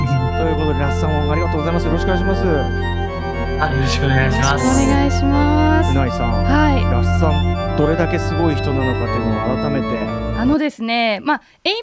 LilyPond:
<<
  \new Staff \with { instrumentName = "Pipe organ" } { \time 3/4 \key f \major \tempo 4 = 120 f''16 a'16 f''16 a'16 a''16 a'16 f''16 a'16 a''16 a'16 c'''16 a'16 | d''16 g'16 d''16 g'16 g''16 g'16 d''16 g'16 g''16 g'16 bes''16 g'16 | cis''16 g'16 cis''16 g'16 g''16 g'16 cis''16 g'16 g''16 g'16 bes''16 g'16 | c''16 f'16 c''16 f'16 f''16 f'16 c''16 f'16 f''16 f'16 a''16 f'16 |
\key d \minor d''16 f'16 d''16 f'16 f''16 f'16 d''16 f'16 f''16 f'16 a''16 f'16 | d''16 e'16 d''16 e'16 e''16 e'16 d''16 e'16 e''16 e'16 bes''16 e'16 | cis''16 e'16 cis''16 e'16 e''16 e'16 cis''16 e'16 d''16 d'16 d''16 d'16 | }
  \new Staff \with { instrumentName = "Pipe organ" } { \clef bass \time 3/4 \key f \major << { f,8 a16 r8. a16 r4 r16 | f,8 bes16 r8. bes16 r4 r16 | e,8 bes16 r8. bes16 r4 r16 | f,8 a16 r8. a16 r4 r16 |
\key d \minor f,8 d'16 r8. d'16 r4 r16 | g,2. | a,2 bes,8 d'16 r16 | } \\ { f,,2. | f,,2. | e,,2. | f,,2. |
f,,2. | g,,2. | a,,2 bes,,4 | } >> }
>>